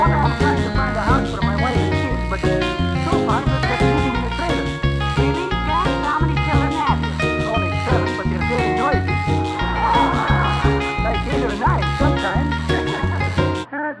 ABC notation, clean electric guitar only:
X:1
M:4/4
L:1/8
Q:1/4=176
K:Bbm
V:1 name="Clean electric guitar"
A, B, B, A, A,3 z | B, D2 E4 F- | F C2 z2 A3 | B B d2 d A B2 |
A A B3 A3 | B B e2 e A B B- | B A G2 G A3 | B B d2 d A B A- |
A A B3 A2 B- | B B d d2 A B2 |]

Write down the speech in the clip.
wonderful? I'm trying to find a house for my wife and kids, but so far we're just living in a trailer. Really, Gus? How many children have you? Well, only seven, but they're very noisy. like eight or nine sometimes. it